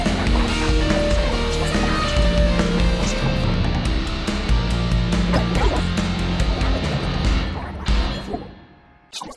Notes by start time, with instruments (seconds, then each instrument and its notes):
Already playing: overdriven electric guitar F2 C3 F3, distorted electric guitar F2 C3 F3
0.05 fm bass F1, overdriven electric guitar F2 C3 F3, snare, open hi-hat
0.26 fm bass D#1, distorted electric guitar D#2 A#2 D#3, overdriven electric guitar D#2 A#2 D#3, kick, open hi-hat
0.47 fm bass D#1, overdriven electric guitar D#2 A#2 D#3, lead electric guitar A#4, crash
0.69 fm bass D#1, overdriven electric guitar D#2 A#2 D#3, kick, open hi-hat
0.81 lead electric guitar D5
0.89 fm bass D#1, overdriven electric guitar D#2 A#2 D#3, snare, open hi-hat
1.10 fm bass D#1, overdriven electric guitar D#2 A#2 D#3, kick, open hi-hat
1.18 lead electric guitar C5
1.31 fm bass D#1, overdriven electric guitar D#2 A#2 D#3, lead electric guitar A#4, open hi-hat
1.53 overdriven electric guitar D#2 A#2 D#3, open hi-hat
1.63 lead electric guitar D5
1.72 fm bass D#1, overdriven electric guitar D#2 A#2 D#3, lead electric guitar D#5, snare, open hi-hat
1.94 fm bass C#1, overdriven electric guitar D#2 A#2 D#3, open hi-hat
2.05 lead electric guitar D5
2.16 fm bass D1, distorted electric guitar A#2 F3 A#3, overdriven electric guitar A#2 F3 A#3, kick, open hi-hat
2.25 lead electric guitar D5
2.37 fm bass D1, overdriven electric guitar A#2 F3 A#3, kick, open hi-hat
2.46 lead electric guitar C5
2.57 fm bass D1, overdriven electric guitar A#2 F3 A#3, lead electric guitar A#4, snare, open hi-hat
2.79 fm bass D1, overdriven electric guitar A#2 F3 A#3, lead electric guitar C5, kick, open hi-hat
2.99 fm bass D1, overdriven electric guitar A#2 F3 A#3, snare
3.21 fm bass C1, overdriven electric guitar A#2 F3 A#3, high tom
3.42 fm bass D1, overdriven electric guitar A#2 F3 A#3, mid tom
3.54 mid tom
3.64 overdriven electric guitar A#2 F3 A#3, floor tom
3.75 floor tom
3.85 fm bass C1, distorted electric guitar C2 G2 C3, kick, ride
4.05 fm bass C1, ride
4.27 fm bass C1, snare, ride
4.49 fm bass A#1, distorted electric guitar A#2 F3 A#3, kick, ride
4.70 fm bass A#1, ride
4.92 fm bass A#1, kick, ride
5.12 fm bass G1, snare, ride
5.33 fm bass A#1, distorted electric guitar A#2 F3 A#3, ride
5.54 fm bass F1, distorted electric guitar F2 C3 F3, kick, ride
5.76 fm bass F1, ride
5.97 fm bass F1, snare, ride
6.18 fm bass F1, ride
6.39 fm bass F1, distorted electric guitar F2 C3 F3, kick, ride
6.61 fm bass F1, kick, ride
6.82 fm bass D2, snare
6.93 high tom
7.03 fm bass F1, mid tom
7.14 floor tom
7.24 fm bass C1, distorted electric guitar C2 G2 C3, kick, snare
7.87 fm bass C1, distorted electric guitar C2 G2 C3, kick, crash